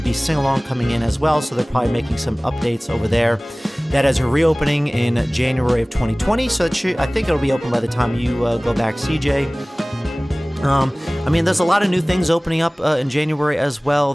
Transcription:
<<
  \new Staff \with { instrumentName = "Clean electric guitar" } { \time 4/4 \key bes \dorian \tempo 4 = 117 <des' aes' c''>8 r16 <des' aes' des''>16 r8 <des' aes' c''>8 r8 <des' aes' c''>16 r8. <des' aes' c''>8 | <aes' des'' f''>8 r16 <aes' des'' aes''>16 r8 <aes' des'' f''>8 r8 <aes' des'' f''>16 r8. <aes' des'' f''>8 | <aes' des'' f''>8 r16 <aes' des'' aes''>16 r8 <aes' des'' f''>8 r8 <aes' des'' f''>16 r8. <aes' des'' f''>8 | <des' aes' c''>8 r16 <des' aes' des''>16 r8 <des' aes' c''>8 r8 <des' aes' c''>16 r8. <des' aes' c''>8 |
<des' aes' c''>8 r16 <des' aes' des''>16 r8 <des' aes' c''>8 r16 <des' aes' c''>8 r8. <des' aes' c''>8 | <aes' des'' f''>8 r16 <aes' des'' aes''>16 r8 <aes' des'' f''>8 r8 <aes' des'' f''>16 r8. <aes' des'' f''>8 | }
  \new Staff \with { instrumentName = "Horn section" } { \time 4/4 \key bes \dorian r1 | r1 | r1 | <ees' ges' ces''>16 r16 <des' f' bes'>16 r8 <ees' ges' ces''>16 <f' aes' des''>16 r16 <aes' c'' ees''>16 <f' aes' des''>16 r16 <des' f' bes'>16 r16 <ees' ges' ces''>8 r16 |
r8. <des' f' bes'>16 r16 <ees' ges' ces''>16 <f' aes' des''>16 r16 <des' f' bes'>8 r8 <aes' c'' ees''>8 r8 | r1 | }
  \new Staff \with { instrumentName = "Tonewheel organ" } { \time 4/4 \key bes \dorian <aes des' f'>1~ | <aes des' f'>1~ | <aes des' f'>1~ | <aes des' f'>1~ |
<aes des' f'>1 | <aes des' f'>1 | }
  \new Staff \with { instrumentName = "Tonewheel organ" } { \time 4/4 \key bes \dorian c'1 | bes1~ | bes1 | c'1~ |
c'1 | bes1 | }
  \new Staff \with { instrumentName = "Tonewheel organ" } { \clef bass \time 4/4 \key bes \dorian bes,16 r16 <aes c'>16 r16 <aes c'>16 bes,16 <des aes c'>16 r16 <aes c'>16 bes,16 <des aes c'>16 r16 <aes c'>16 bes,16 <des aes c'>16 r16 | r1 | r1 | bes,16 r16 <aes c'>16 r16 <aes c'>16 bes,16 <des aes c'>16 r16 <aes c'>16 bes,16 <des aes c'>16 r16 bes,16 r16 <des aes c'>16 <aes c'>16 |
bes,16 r16 <aes c'>16 r16 <aes c'>16 bes,16 <des aes c'>16 r16 <aes c'>16 bes,16 <des aes c'>16 r16 bes,16 r16 <des aes c'>16 <aes c'>16 | ees16 r16 <aes des'>16 r16 <aes des'>16 ees16 <f aes des'>16 r16 <aes des'>16 ees16 <f aes des'>16 r16 ees16 r16 <f aes des'>16 <aes des'>16 | }
  \new Staff \with { instrumentName = "Fingered electric bass" } { \clef bass \time 4/4 \key bes \dorian bes,,8. aes,,16 r8 ces,8 des,8 r8. bes,16 r16 d,16 | ees,8. des,16 r8 ees,8 aes,8 r8. ees16 r16 d,16 | ees,8. des,16 r8 aes,8 ees16 ees,16 r16 ees,16 bes,,16 r16 aes,,16 a,,16 | bes,,8. aes,,16 r8 ces,8 des,8 r8. bes,16 r16 a,,16 |
bes,,8. aes,,16 r8 ces,8 des,8 r8. bes,16 r16 d,16 | ees,8. des,16 r8 ees,8 aes,8 r8. ees16 r16 d,16 | }
  \new DrumStaff \with { instrumentName = "Drums" } \drummode { \time 4/4 <hh bd>8 hh8 <hc hh sn>8 hh8 <hh bd>8 hh8 <hc hh sn>8 <hh bd>8 | <hh bd>8 hh8 <hc hh sn>8 hh8 <hh bd>8 hh8 <hc hh sn>8 <hh bd>8 | <hh bd>8 hh8 <hc hh sn>8 hh8 <hh bd>8 hh8 <hc hh sn>8 <hh bd>8 | <hh bd>8 hh8 <hc hh sn>8 hh8 <hh bd>8 hh8 <hc hh sn>8 <hh bd>8 |
<hh bd>8 hh8 <hc hh sn>8 hh8 <hh bd>8 hh8 <hc hh sn>8 <hh bd>8 | <hh bd>8 hh8 <hc hh sn>8 hh8 <hh bd>8 hh8 <hc hh sn>8 <hh bd>8 | }
>>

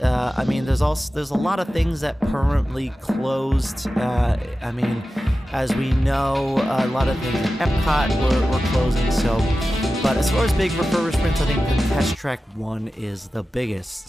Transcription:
<<
  \new Staff \with { instrumentName = "Grand piano" } { \time 4/4 \key e \minor \tempo 4 = 138 r1 | r1 | r1 | r1 |
<b d' e' g'>16 r8 <b d' e' g'>16 r8 <b d' e' g'>16 r8. <b d' e' g'>16 r8 <b d' e' g'>16 r8 | <b d' e' g'>16 r8 <b d' e' g'>16 r8 <b d' e' g'>16 r8. <b d' e' g'>16 r8 <b d' e' g'>16 r8 | <b d' e' g'>16 r8 <b d' e' g'>16 r8 <b d' e' g'>16 r8. <b d' e' g'>16 r8 <b d' e' g'>16 r8 | }
  \new Staff \with { instrumentName = "Distorted electric guitar" } { \clef bass \time 4/4 \key e \minor r1 | r1 | r1 | r1 |
e16 r16 e16 r8. e8 e'16 a16 r16 b16 r8 e8 | e16 r16 e16 r8. e8 e'16 a16 r16 b16 r8 e8 | e16 r16 e16 r8. e8 e'16 a16 r16 b16 r8 e8 | }
  \new Staff \with { instrumentName = "Detuned saw bass" } { \clef bass \time 4/4 \key e \minor r1 | r1 | r1 | r1 |
e,,16 r4 r16 e,,8. r16 a,,16 b,,8 r16 e,16 r16 | e,,16 e,,4 r16 e,,16 r16 e,,16 r16 b,,16 r8 b,,8 r16 | e,,16 r4 r16 e,,8. r16 a,,16 b,,8 r16 e,16 r16 | }
  \new DrumStaff \with { instrumentName = "Drums" } \drummode { \time 4/4 <hh bd>16 sn16 hh16 sn16 <hh sn>8 <hh bd>16 bd16 hh8 hh8 <hh sn>8 hh16 sn16 | <hh bd>8 hh8 <hh sn>8 <hh bd>16 bd16 hh16 hh16 hh16 hh16 <hh sn>8 hh16 hh16 | <hh bd>16 sn16 hh16 sn16 <hh sn>8 <hh bd>16 bd16 hh8 hh8 <hh sn>8 hh16 sn16 | <hh bd>8 hh8 <hh sn>8 <hh bd>16 bd16 hh16 hh16 hh16 hh16 <hh sn>8 <hh sn>8 |
<hh bd>16 sn16 hh16 sn16 <hh sn>8 <hh bd>16 bd16 hh8 hh8 <hh sn>8 hh16 sn16 | <hh bd>8 hh8 <hh sn>8 <hh bd>16 bd16 hh16 hh16 hh16 hh16 <hh sn>8 hh16 hh16 | <hh bd>16 sn16 hh16 sn16 <hh sn>8 <hh bd>16 bd16 hh4 <hh sn>8 <hh sn>8 | }
>>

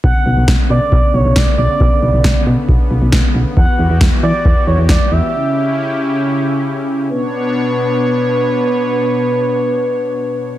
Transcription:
<<
  \new Staff \with { instrumentName = "Analog synth lead" } { \time 4/4 \key b \minor \tempo 4 = 136 fis''4 r8 d''4 cis''8 d''8 d''8~ | d''4. r2 r8 | fis''4 r8 d''4 cis''8 d''8 e''8~ | e''4. r2 r8 |
b'1~ | b'1 | }
  \new Staff \with { instrumentName = "Analog synth pad" } { \time 4/4 \key b \minor << { <d b>1~ | <d b>1 | <e fis'>1 | <cis cis' e'>1 |
<b, b d' cis''>1~ | <b, b d' cis''>1 | } \\ { cis1~ | cis1 | g'1~ | g'1 |
r1 | r1 | } >> }
  \new Staff \with { instrumentName = "FM bass" } { \clef bass \time 4/4 \key b \minor b,,16 r16 b,,16 b,,16 b,,16 r16 b,16 r16 b,,16 r16 b,,16 b,,16 b,,16 r16 b,,16 r16 | b,,16 r16 b,,16 b,,16 b,,16 r16 b,16 r16 b,,16 r16 b,,16 b,,16 b,,16 r16 b,,16 r16 | e,16 r16 e,16 e,16 e,16 r16 e16 r16 e,16 r16 e,16 e,16 e,16 r16 e,16 r16 | r1 |
r1 | r1 | }
  \new DrumStaff \with { instrumentName = "Drums" } \drummode { \time 4/4 bd4 <bd sn>4 bd4 <bd sn>4 | bd4 <bd sn>4 bd4 <bd sn>4 | bd4 <bd sn>4 bd4 <bd sn>4 | r4 r4 r4 r4 |
r4 r4 r4 r4 | r4 r4 r4 r4 | }
>>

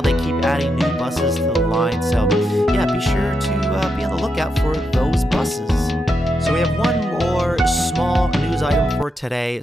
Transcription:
<<
  \new Staff \with { instrumentName = "Synth keys" } { \time 4/4 \key e \major \tempo 4 = 80 b'8 cis''8 dis''8 cis''8 b'4 gis'8 e''8~ | e''2~ e''8 r4. | e''8 dis''4 e''8 fis''4. e''8 | }
  \new Staff \with { instrumentName = "Nylon-string guitar" } { \time 4/4 \key e \major e8 dis'8 b8 gis'4 b8 gis'8 b8 | cis8 e'8 b8 gis'8 e'8 b8 gis'8 b8 | e8 cis'16 r16 b8 gis'4 b8 gis'8 b8 | }
  \new Staff \with { instrumentName = "Picked electric bass" } { \clef bass \time 4/4 \key e \major e,4~ e,16 r16 e,8 e8 e,8 gis,8 b,8 | cis,2~ cis,8 b,,8 dis,16 r16 dis,8 | e,,4~ e,,16 r16 e,,8 e,8 e,,8 gis,,8 b,,8 | }
  \new DrumStaff \with { instrumentName = "Drums" } \drummode { \time 4/4 <hh bd>16 hh16 hh16 hh16 <hh sn>16 hh16 hh16 hh16 <hh bd>16 <hh sn>16 hh16 <hh bd>16 <hh sn>16 hh16 <hh bd>16 hh16 | <hh bd>8 hh16 hh16 <hh sn>16 hh16 hh16 hh16 <hh bd>16 <hh sn>16 <hh bd>16 <hh bd>16 <hh sn>16 hh16 <hh bd>16 hh16 | <hh bd>16 hh16 hh16 hh16 <hh sn>16 hh16 hh16 hh16 <hh bd>16 <hh sn>16 hh16 <hh bd>16 <hh sn>16 hh16 <hh bd>16 hh16 | }
>>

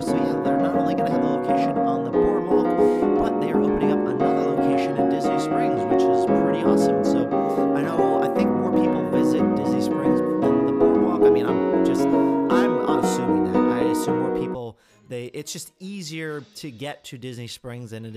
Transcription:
\new Staff \with { instrumentName = "Nylon-string guitar" } { \time 4/4 \key ees \minor \tempo 4 = 116 << { <dis ais cis'>8. <dis ais cis'>8 <dis ais cis'>8 <dis ais cis'>16 <dis ais cis'>8 r16 <dis ais cis'>8 <dis ais cis'>8. | <ces' ees' aes'>8 r16 <ces' ees' aes'>8 <ces' ees' aes'>8 <aes d' ges'>4 <aes d' fis'>8 <aes d' fis'>8. | <bes des' ges'>8. <bes des' ges'>8. <bes des' ges'>16 r16 <bes des' ges'>16 r16 <bes des' ges'>8. <bes des' ges'>8. | <fes aes des'>8 r16 <fes aes des'>8. <fes aes des'>16 r16 <bes des' g'>8 <bes des' g'>8 r16 <bes des' g'>8. |
<ges ces' ees'>8. <ges ces' ees'>8. <ges ces' ees'>8 <ges ces' ees'>16 r16 <ges ces' ees'>8. <ges ces' ees'>8. | <ces' fes' aes'>8 r16 <ces' fes' aes'>8. <ces' fes' aes'>16 r16 <des' fes' bes'>8 <des' fes' bes'>8. <des' fes' bes'>8. | <dis' fis' ais'>8. <dis' fis' ais'>16 <dis' fis' ais'>8 <dis' fis' ais'>16 r16 <dis' fis' ais'>16 r16 <dis' fis' ais'>8 <dis' fis' ais'>8. r16 | } \\ { b,4 fis,4 b,4 fis,4 | f4 f4 bes,4 bes,4 | ees4 bes,4 ees4 bes,4 | bes,4 bes,4 ees4 bes,4 |
aes,4 ees4 aes,4 ees4 | des4 aes,4 ges4 des4 | b4 fis4 b4 fis4 | } >> }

